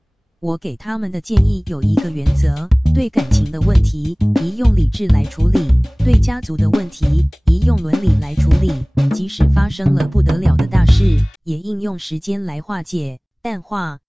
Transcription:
1.37 fingered electric bass G#1, kick, closed hi-hat
1.67 muted fingered electric bass stroke, closed hi-hat
1.82 fingered electric bass G#2, closed hi-hat
1.97 snare
2.26 fingered electric bass C#2, kick, snare, closed hi-hat
2.42 closed hi-hat
2.56 closed hi-hat
2.71 muted fingered electric bass stroke, kick
2.86 fingered electric bass D#2, closed hi-hat
3.02 closed hi-hat
3.17 snare
3.31 fingered electric bass G#2, kick, snare, closed hi-hat
3.46 closed hi-hat
3.61 fingered electric bass A1, snare, closed hi-hat
3.75 fingered electric bass G#1, kick, closed hi-hat
4.05 muted fingered electric bass stroke, closed hi-hat
4.20 fingered electric bass G#2, closed hi-hat
4.36 snare
4.51 closed hi-hat
4.64 fingered electric bass G#1, kick, closed hi-hat
4.80 closed hi-hat
4.94 muted fingered electric bass stroke, closed hi-hat
5.09 fingered electric bass G#2, kick, closed hi-hat
5.24 snare, closed hi-hat
5.40 fingered electric bass G#1, closed hi-hat
5.55 snare
5.69 fingered electric bass B1, kick
5.84 snare, closed hi-hat
5.99 fingered electric bass A1, snare, closed hi-hat
6.13 fingered electric bass G#1, kick, closed hi-hat
6.43 muted fingered electric bass stroke, closed hi-hat
6.58 fingered electric bass G#2, closed hi-hat
6.73 snare
6.89 closed hi-hat
7.02 fingered electric bass C#2, kick, snare, closed hi-hat
7.19 closed hi-hat
7.33 closed hi-hat
7.48 muted fingered electric bass stroke, kick
7.62 fingered electric bass D#2, closed hi-hat
7.78 closed hi-hat
7.93 snare
8.07 fingered electric bass G#2, kick, snare
8.22 open hi-hat
8.37 fingered electric bass D2, snare, closed hi-hat
8.51 fingered electric bass C#2, kick, snare
8.68 snare
8.81 muted fingered electric bass stroke
8.97 fingered electric bass C#3, snare
9.11 high tom
9.40 fingered electric bass C#2, high tom
9.56 mid tom
9.70 muted fingered electric bass stroke
9.86 fingered electric bass C#3, mid tom
10.00 mid tom
10.15 fingered electric bass C#2
10.29 mid tom
10.45 fingered electric bass D#2, floor tom
10.59 floor tom
10.75 fingered electric bass A1, floor tom
10.88 fingered electric bass G#1, kick, crash
11.05 closed hi-hat
11.18 closed hi-hat

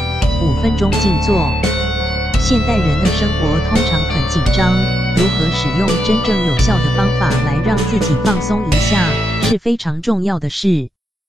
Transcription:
Already playing: fingered electric bass E1, string section C3 G3 E4 D5, clean electric guitar C3 G3 B3, felt piano B4, overdriven electric guitar G5
0.22 fingered electric bass D1, clean electric guitar D2, string section D3 A3 F#4 C5, felt piano D5, overdriven electric guitar B5, kick, ride
0.57 clean electric guitar D3
0.93 clean electric guitar A3, overdriven electric guitar A5, snare, ride
1.29 clean electric guitar F#3
1.63 clean electric guitar A3, felt piano C5, overdriven electric guitar F#5, snare, ride
2.00 clean electric guitar F#3
2.34 fingered electric bass D1, clean electric guitar D2, overdriven electric guitar E5, kick, ride
2.69 clean electric guitar D3, felt piano C5
3.05 clean electric guitar A3, overdriven electric guitar D5, snare, ride
3.40 clean electric guitar F#3, felt piano A4
3.75 clean electric guitar A3, felt piano C5, overdriven electric guitar F#5, snare, ride
4.11 clean electric guitar F#3, overdriven electric guitar D5
4.46 fingered electric bass B1, clean electric guitar B2, string section B4, felt piano D5, overdriven electric guitar F#5, kick, ride
4.83 clean electric guitar F#3
5.17 clean electric guitar D4, overdriven electric guitar E5, snare, ride
5.53 clean electric guitar B3
5.88 clean electric guitar D4, felt piano B4, overdriven electric guitar D5, snare, ride
6.24 clean electric guitar B3, overdriven electric guitar E5
6.59 fingered electric bass B1, clean electric guitar B2, overdriven electric guitar D5, kick, ride
6.95 clean electric guitar F#3, felt piano B4
7.30 clean electric guitar D4, snare
7.66 clean electric guitar B3, felt piano A4
7.77 snare
8.01 clean electric guitar D4, felt piano B4, snare
8.25 snare
8.36 clean electric guitar B3
8.72 fingered electric bass A1, clean electric guitar A2, string section E3 C4 G4 A4, felt piano D5, overdriven electric guitar E5, kick, crash
9.07 fingered electric bass A1, clean electric guitar A3
9.43 fingered electric bass A1, clean electric guitar C4, overdriven electric guitar D5, snare, closed hi-hat

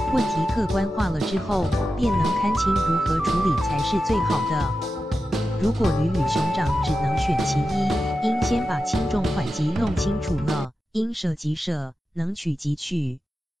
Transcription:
Already playing: tine electric piano D3, tonewheel organ F#3 D4 A4, flute A5
0.07 upright bass D2
0.17 tine electric piano F#4 A4 D5, snare, closed hi-hat, tambourine
0.34 muted upright bass stroke, snare
0.48 upright bass F#2, kick, closed hi-hat, tambourine
0.69 tine electric piano F#4 A4 D5, kick, closed hi-hat, tambourine
0.85 muted upright bass stroke
0.99 upright bass D2, kick, closed hi-hat, tambourine
1.20 tine electric piano F#4 D5, snare, closed hi-hat, tambourine
1.36 upright bass F#2, tine electric piano E5
1.51 upright bass F1, tine electric piano A4 F#5, closed hi-hat, tambourine
1.62 upright bass F#1, tine electric piano F#4 D5, snare
1.72 upright bass G1, tine electric piano G2 G4 B4 D5, tonewheel organ D3 B3 G4, kick, closed hi-hat, tambourine
2.03 tine electric piano G4 B4 D5, flute B5, kick, closed hi-hat, tambourine
2.13 upright bass G1
2.24 tine electric piano G4 B4 D5, snare, closed hi-hat, tambourine
2.40 muted upright bass stroke
2.54 upright bass B1, flute E6, kick, snare, closed hi-hat, tambourine
2.75 tine electric piano G4 B4 D5, kick, closed hi-hat, tambourine
2.90 muted upright bass stroke
3.06 upright bass G1, kick, closed hi-hat, tambourine
3.20 flute D6
3.27 upright bass B1, tine electric piano G4 B4 D5, snare, closed hi-hat, tambourine
3.57 upright bass A1, tine electric piano A2 E4 A4 C5, tonewheel organ E3 C4 A4, flute A5, kick, closed hi-hat, tambourine
3.68 snare
3.78 closed hi-hat, tambourine
4.09 tine electric piano E4 A4 C5, kick, closed hi-hat, tambourine
4.13 flute B5
4.20 upright bass A1
4.29 tine electric piano E4 A4 C5, snare, closed hi-hat, tambourine
4.45 muted upright bass stroke, snare
4.60 upright bass A1, kick, closed hi-hat, tambourine
4.81 tine electric piano E4 A4 C5, closed hi-hat, tambourine
4.97 muted upright bass stroke
5.12 upright bass C2, kick, closed hi-hat, tambourine
5.32 upright bass A1, tine electric piano E4 A4 C5, snare, closed hi-hat, tambourine
5.63 upright bass G#1, closed hi-hat, tambourine
5.74 snare
5.84 upright bass A1, tine electric piano A2 G4 A4 C#5, tonewheel organ G3 C#4, kick, closed hi-hat, tambourine
6.14 tine electric piano G4 A4 C#5, flute A5, kick, closed hi-hat, tambourine
6.26 upright bass A1
6.35 tine electric piano G4 A4 C#5, snare, closed hi-hat, tambourine
6.52 muted upright bass stroke
6.65 upright bass C#2, flute B5, kick, closed hi-hat, tambourine
6.83 tine electric piano G4 A4, flute F#5, kick, closed hi-hat
6.88 tine electric piano C#5, flute G5, tambourine
7.03 muted upright bass stroke
7.17 upright bass A1, kick, closed hi-hat, tambourine
7.38 upright bass C#2, tine electric piano G4 A4 C#5, snare, closed hi-hat, tambourine
7.69 upright bass C#2, flute F#5, closed hi-hat, tambourine
7.90 upright bass D2, tine electric piano D3 F#4 A4 D5, tonewheel organ F#3 D4, kick, snare, crash
8.42 upright bass D2, tine electric piano F#4 A4 D5, kick, snare
8.93 upright bass D2, tine electric piano F#4 A4 D5, kick, snare
9.24 upright bass D2, tine electric piano F#4 A4 D5, kick, snare, crash
9.45 snare
9.76 mid tom
9.87 floor tom
9.96 upright bass D2, tine electric piano D3 F#4 A4 D5, tonewheel organ F#3 D4 A4, kick, closed hi-hat
10.27 kick, closed hi-hat
10.38 upright bass D2
10.48 tine electric piano F#4 A4 D5, snare, closed hi-hat

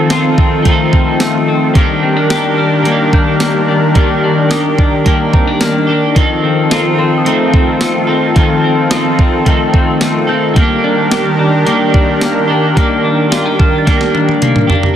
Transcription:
Already playing: clean electric guitar D#3 A3 C4 D#4 A4, analog synth pad D#3 C4 F4 A4
0.08 clean electric guitar F3 C4 D#4 F4, snare, closed hi-hat, tambourine
0.14 clean electric guitar A4
0.38 clean electric guitar C4, kick
0.62 clean electric guitar F3 A3 C4, kick, closed hi-hat
0.69 clean electric guitar D#4 A4
0.93 clean electric guitar C4, kick
1.20 clean electric guitar A3, snare, closed hi-hat, tambourine
1.48 clean electric guitar C4
1.74 clean electric guitar D#3 G3 A#3 D4 G4, analog synth pad D4 G4 A#4, kick, closed hi-hat
2.03 clean electric guitar C4
2.17 clean electric guitar D4
2.29 clean electric guitar G3 A#3 G4, snare, closed hi-hat, tambourine
2.33 clean electric guitar D4 G4
2.58 clean electric guitar D4, celesta F6
2.83 clean electric guitar D#3 G3 A#3, closed hi-hat
2.88 clean electric guitar A#3 D4
2.92 clean electric guitar G4
3.13 clean electric guitar D4, celesta G6, kick
3.40 clean electric guitar A#3, snare, closed hi-hat, tambourine
3.68 clean electric guitar D4
3.94 clean electric guitar D#3 G3 A#3 D4 G4, kick, closed hi-hat
4.24 clean electric guitar D4
4.49 clean electric guitar G3 A#3 D4 G4, celesta D#6, snare, closed hi-hat, tambourine
4.55 clean electric guitar G4
4.79 clean electric guitar D4, kick
5.05 clean electric guitar D#3 G3 A#3 D4 G4, kick, closed hi-hat
5.33 clean electric guitar C4, celesta A#5, kick
5.47 clean electric guitar D4
5.61 clean electric guitar A#3, snare, closed hi-hat, tambourine
5.87 clean electric guitar D4 G4
5.92 clean electric guitar A#3
6.15 clean electric guitar D#3 F3 C4 D#4 A4, analog synth pad C4 F4 A4, kick, closed hi-hat
6.44 clean electric guitar C4
6.69 clean electric guitar F3 C4 F4, snare, closed hi-hat, tambourine
6.73 clean electric guitar D#4 A4
6.98 clean electric guitar C4, celesta C6
7.18 celesta D#6
7.25 clean electric guitar F3 A3 C4 D#4 A4, closed hi-hat
7.54 clean electric guitar C4, kick
7.81 clean electric guitar A3, snare, closed hi-hat, tambourine
8.07 clean electric guitar C4 D#4 A4
8.13 clean electric guitar C4
8.35 clean electric guitar D#3 F3 C4 D#4, kick, closed hi-hat
8.39 clean electric guitar A4
8.64 clean electric guitar C4
8.90 clean electric guitar F3 C4 F4, celesta D#6, snare, closed hi-hat, tambourine
8.94 clean electric guitar D#4 A4
9.19 clean electric guitar C4, kick
9.45 clean electric guitar F3 A3 C4 D#4 A4, kick, closed hi-hat
9.74 clean electric guitar C4, kick
10.01 clean electric guitar A3, snare, closed hi-hat, tambourine
10.27 clean electric guitar C4 D#4 A4, celesta G6
10.33 clean electric guitar C4
10.54 clean electric guitar D#3 G3 A#3, analog synth pad D#3 D4 G4 A#4, kick, closed hi-hat
10.59 clean electric guitar A#3 D4
10.63 clean electric guitar G4
10.84 clean electric guitar D4
11.11 clean electric guitar G4, snare, closed hi-hat, tambourine
11.39 clean electric guitar D4
11.65 clean electric guitar D#3 G3 A#3 D4 G4, closed hi-hat
11.94 clean electric guitar D4, kick
12.21 clean electric guitar A#3, snare, closed hi-hat, tambourine
12.48 clean electric guitar D4 G4
12.53 clean electric guitar A#3
12.75 clean electric guitar D#3 G3 A#3 D4 G4, kick, closed hi-hat
13.04 clean electric guitar D4
13.30 clean electric guitar G3 A#3 D4 F4, snare, closed hi-hat, tambourine
13.35 clean electric guitar G4
13.46 clean electric guitar G4
13.59 clean electric guitar D4, celesta F6, kick
13.78 celesta A6
13.85 clean electric guitar D#3 G3 A#3 D4, kick, snare, closed hi-hat
13.89 clean electric guitar G4
13.97 celesta A#6, snare
14.14 clean electric guitar D4, high tom
14.29 high tom
14.42 clean electric guitar A#3, closed hi-hat, mid tom
14.56 mid tom
14.67 clean electric guitar D4 G4, floor tom
14.73 clean electric guitar A#3
14.83 floor tom

